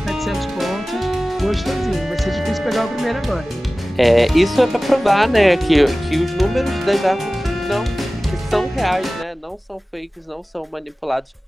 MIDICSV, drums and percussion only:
0, 0, Header, 1, 2, 480
1, 0, Start_track
1, 0, Tempo, 527704
1, 62, Time_signature, 4, 2, 24, 8
1, 8394, End_track
2, 0, Start_track
2, 0, Title_t, "Drums"
2, 69, Note_on_c, 9, 51, 74
2, 160, Note_off_c, 9, 51, 0
2, 311, Note_on_c, 9, 44, 79
2, 311, Note_on_c, 9, 51, 54
2, 312, Note_on_c, 9, 63, 65
2, 402, Note_off_c, 9, 44, 0
2, 402, Note_off_c, 9, 51, 0
2, 403, Note_off_c, 9, 63, 0
2, 437, Note_on_c, 9, 63, 62
2, 446, Note_on_c, 9, 51, 53
2, 528, Note_off_c, 9, 63, 0
2, 537, Note_off_c, 9, 51, 0
2, 547, Note_on_c, 9, 51, 74
2, 552, Note_on_c, 9, 38, 98
2, 638, Note_off_c, 9, 51, 0
2, 643, Note_off_c, 9, 38, 0
2, 790, Note_on_c, 9, 44, 80
2, 790, Note_on_c, 9, 51, 58
2, 881, Note_off_c, 9, 44, 0
2, 881, Note_off_c, 9, 51, 0
2, 926, Note_on_c, 9, 51, 54
2, 1017, Note_off_c, 9, 51, 0
2, 1029, Note_on_c, 9, 63, 58
2, 1031, Note_on_c, 9, 51, 79
2, 1120, Note_off_c, 9, 63, 0
2, 1122, Note_off_c, 9, 51, 0
2, 1172, Note_on_c, 9, 38, 29
2, 1263, Note_off_c, 9, 38, 0
2, 1269, Note_on_c, 9, 36, 57
2, 1270, Note_on_c, 9, 44, 70
2, 1270, Note_on_c, 9, 51, 51
2, 1360, Note_off_c, 9, 36, 0
2, 1361, Note_off_c, 9, 44, 0
2, 1361, Note_off_c, 9, 51, 0
2, 1399, Note_on_c, 9, 63, 57
2, 1400, Note_on_c, 9, 36, 68
2, 1406, Note_on_c, 9, 38, 28
2, 1490, Note_off_c, 9, 63, 0
2, 1491, Note_off_c, 9, 36, 0
2, 1496, Note_off_c, 9, 38, 0
2, 1506, Note_on_c, 9, 51, 74
2, 1512, Note_on_c, 9, 38, 101
2, 1597, Note_off_c, 9, 51, 0
2, 1603, Note_off_c, 9, 38, 0
2, 1635, Note_on_c, 9, 63, 57
2, 1726, Note_off_c, 9, 63, 0
2, 1745, Note_on_c, 9, 64, 57
2, 1753, Note_on_c, 9, 44, 82
2, 1753, Note_on_c, 9, 51, 56
2, 1836, Note_off_c, 9, 64, 0
2, 1844, Note_off_c, 9, 44, 0
2, 1844, Note_off_c, 9, 51, 0
2, 1989, Note_on_c, 9, 51, 64
2, 1990, Note_on_c, 9, 36, 90
2, 2080, Note_off_c, 9, 51, 0
2, 2081, Note_off_c, 9, 36, 0
2, 2231, Note_on_c, 9, 44, 82
2, 2231, Note_on_c, 9, 51, 53
2, 2233, Note_on_c, 9, 63, 61
2, 2322, Note_off_c, 9, 44, 0
2, 2322, Note_off_c, 9, 51, 0
2, 2324, Note_off_c, 9, 63, 0
2, 2360, Note_on_c, 9, 63, 60
2, 2451, Note_off_c, 9, 63, 0
2, 2468, Note_on_c, 9, 51, 67
2, 2473, Note_on_c, 9, 38, 103
2, 2559, Note_off_c, 9, 51, 0
2, 2564, Note_off_c, 9, 38, 0
2, 2708, Note_on_c, 9, 64, 56
2, 2712, Note_on_c, 9, 44, 80
2, 2712, Note_on_c, 9, 51, 55
2, 2799, Note_off_c, 9, 64, 0
2, 2803, Note_off_c, 9, 44, 0
2, 2803, Note_off_c, 9, 51, 0
2, 2944, Note_on_c, 9, 63, 57
2, 2947, Note_on_c, 9, 36, 63
2, 2949, Note_on_c, 9, 51, 79
2, 3035, Note_off_c, 9, 63, 0
2, 3038, Note_off_c, 9, 36, 0
2, 3040, Note_off_c, 9, 51, 0
2, 3190, Note_on_c, 9, 44, 65
2, 3190, Note_on_c, 9, 51, 54
2, 3280, Note_off_c, 9, 44, 0
2, 3280, Note_off_c, 9, 51, 0
2, 3311, Note_on_c, 9, 63, 59
2, 3311, Note_on_c, 9, 64, 51
2, 3318, Note_on_c, 9, 36, 75
2, 3402, Note_off_c, 9, 63, 0
2, 3402, Note_off_c, 9, 64, 0
2, 3409, Note_off_c, 9, 36, 0
2, 3435, Note_on_c, 9, 38, 55
2, 3526, Note_off_c, 9, 38, 0
2, 3547, Note_on_c, 9, 63, 58
2, 3638, Note_off_c, 9, 63, 0
2, 3656, Note_on_c, 9, 64, 65
2, 3668, Note_on_c, 9, 44, 76
2, 3673, Note_on_c, 9, 38, 67
2, 3747, Note_off_c, 9, 64, 0
2, 3759, Note_off_c, 9, 44, 0
2, 3764, Note_off_c, 9, 38, 0
2, 3802, Note_on_c, 9, 38, 66
2, 3893, Note_off_c, 9, 38, 0
2, 3899, Note_on_c, 9, 49, 87
2, 3903, Note_on_c, 9, 36, 92
2, 3990, Note_off_c, 9, 49, 0
2, 3994, Note_off_c, 9, 36, 0
2, 4139, Note_on_c, 9, 63, 69
2, 4143, Note_on_c, 9, 44, 85
2, 4143, Note_on_c, 9, 51, 64
2, 4230, Note_off_c, 9, 63, 0
2, 4234, Note_off_c, 9, 44, 0
2, 4234, Note_off_c, 9, 51, 0
2, 4272, Note_on_c, 9, 63, 61
2, 4276, Note_on_c, 9, 51, 58
2, 4363, Note_off_c, 9, 63, 0
2, 4367, Note_off_c, 9, 51, 0
2, 4381, Note_on_c, 9, 51, 75
2, 4387, Note_on_c, 9, 38, 94
2, 4472, Note_off_c, 9, 51, 0
2, 4478, Note_off_c, 9, 38, 0
2, 4619, Note_on_c, 9, 44, 78
2, 4619, Note_on_c, 9, 51, 62
2, 4626, Note_on_c, 9, 64, 57
2, 4710, Note_off_c, 9, 44, 0
2, 4710, Note_off_c, 9, 51, 0
2, 4717, Note_off_c, 9, 64, 0
2, 4753, Note_on_c, 9, 51, 55
2, 4844, Note_off_c, 9, 51, 0
2, 4866, Note_on_c, 9, 63, 62
2, 4867, Note_on_c, 9, 51, 72
2, 4957, Note_off_c, 9, 63, 0
2, 4958, Note_off_c, 9, 51, 0
2, 4998, Note_on_c, 9, 38, 27
2, 5089, Note_off_c, 9, 38, 0
2, 5103, Note_on_c, 9, 36, 56
2, 5105, Note_on_c, 9, 44, 69
2, 5105, Note_on_c, 9, 51, 48
2, 5194, Note_off_c, 9, 36, 0
2, 5196, Note_off_c, 9, 44, 0
2, 5196, Note_off_c, 9, 51, 0
2, 5233, Note_on_c, 9, 36, 76
2, 5237, Note_on_c, 9, 63, 70
2, 5324, Note_off_c, 9, 36, 0
2, 5328, Note_off_c, 9, 63, 0
2, 5336, Note_on_c, 9, 51, 72
2, 5341, Note_on_c, 9, 38, 96
2, 5427, Note_off_c, 9, 51, 0
2, 5432, Note_off_c, 9, 38, 0
2, 5574, Note_on_c, 9, 44, 79
2, 5574, Note_on_c, 9, 51, 55
2, 5580, Note_on_c, 9, 38, 26
2, 5587, Note_on_c, 9, 64, 68
2, 5665, Note_off_c, 9, 44, 0
2, 5665, Note_off_c, 9, 51, 0
2, 5671, Note_off_c, 9, 38, 0
2, 5678, Note_off_c, 9, 64, 0
2, 5711, Note_on_c, 9, 51, 52
2, 5802, Note_off_c, 9, 51, 0
2, 5820, Note_on_c, 9, 51, 69
2, 5821, Note_on_c, 9, 36, 92
2, 5911, Note_off_c, 9, 51, 0
2, 5912, Note_off_c, 9, 36, 0
2, 6059, Note_on_c, 9, 44, 79
2, 6059, Note_on_c, 9, 51, 50
2, 6066, Note_on_c, 9, 63, 70
2, 6150, Note_off_c, 9, 44, 0
2, 6150, Note_off_c, 9, 51, 0
2, 6157, Note_off_c, 9, 63, 0
2, 6192, Note_on_c, 9, 63, 68
2, 6195, Note_on_c, 9, 51, 57
2, 6283, Note_off_c, 9, 63, 0
2, 6286, Note_off_c, 9, 51, 0
2, 6303, Note_on_c, 9, 51, 63
2, 6308, Note_on_c, 9, 38, 98
2, 6394, Note_off_c, 9, 51, 0
2, 6399, Note_off_c, 9, 38, 0
2, 6539, Note_on_c, 9, 64, 63
2, 6547, Note_on_c, 9, 44, 80
2, 6547, Note_on_c, 9, 51, 56
2, 6630, Note_off_c, 9, 64, 0
2, 6638, Note_off_c, 9, 44, 0
2, 6638, Note_off_c, 9, 51, 0
2, 6672, Note_on_c, 9, 51, 53
2, 6763, Note_off_c, 9, 51, 0
2, 6781, Note_on_c, 9, 36, 65
2, 6782, Note_on_c, 9, 63, 68
2, 6784, Note_on_c, 9, 51, 81
2, 6872, Note_off_c, 9, 36, 0
2, 6873, Note_off_c, 9, 63, 0
2, 6875, Note_off_c, 9, 51, 0
2, 6924, Note_on_c, 9, 38, 29
2, 7015, Note_off_c, 9, 38, 0
2, 7020, Note_on_c, 9, 44, 67
2, 7020, Note_on_c, 9, 51, 55
2, 7025, Note_on_c, 9, 38, 27
2, 7111, Note_off_c, 9, 44, 0
2, 7111, Note_off_c, 9, 51, 0
2, 7116, Note_off_c, 9, 38, 0
2, 7151, Note_on_c, 9, 63, 66
2, 7152, Note_on_c, 9, 36, 75
2, 7152, Note_on_c, 9, 51, 54
2, 7158, Note_on_c, 9, 38, 27
2, 7242, Note_off_c, 9, 63, 0
2, 7243, Note_off_c, 9, 36, 0
2, 7243, Note_off_c, 9, 51, 0
2, 7249, Note_off_c, 9, 38, 0
2, 7259, Note_on_c, 9, 51, 87
2, 7265, Note_on_c, 9, 38, 102
2, 7350, Note_off_c, 9, 51, 0
2, 7356, Note_off_c, 9, 38, 0
2, 7395, Note_on_c, 9, 63, 65
2, 7486, Note_off_c, 9, 63, 0
2, 7492, Note_on_c, 9, 44, 80
2, 7492, Note_on_c, 9, 51, 55
2, 7497, Note_on_c, 9, 36, 85
2, 7498, Note_on_c, 9, 64, 80
2, 7583, Note_off_c, 9, 44, 0
2, 7583, Note_off_c, 9, 51, 0
2, 7588, Note_off_c, 9, 36, 0
2, 7589, Note_off_c, 9, 64, 0
2, 7631, Note_on_c, 9, 51, 54
2, 7636, Note_on_c, 9, 38, 29
2, 7722, Note_off_c, 9, 51, 0
2, 7727, Note_off_c, 9, 38, 0
2, 7739, Note_on_c, 9, 51, 80
2, 7830, Note_off_c, 9, 51, 0
2, 7985, Note_on_c, 9, 44, 82
2, 7985, Note_on_c, 9, 51, 57
2, 7986, Note_on_c, 9, 63, 76
2, 8076, Note_off_c, 9, 44, 0
2, 8076, Note_off_c, 9, 51, 0
2, 8077, Note_off_c, 9, 63, 0
2, 8105, Note_on_c, 9, 63, 68
2, 8114, Note_on_c, 9, 51, 57
2, 8196, Note_off_c, 9, 63, 0
2, 8205, Note_off_c, 9, 51, 0
2, 8216, Note_on_c, 9, 51, 74
2, 8222, Note_on_c, 9, 38, 101
2, 8307, Note_off_c, 9, 51, 0
2, 8313, Note_off_c, 9, 38, 0
2, 8394, End_track
0, 0, End_of_file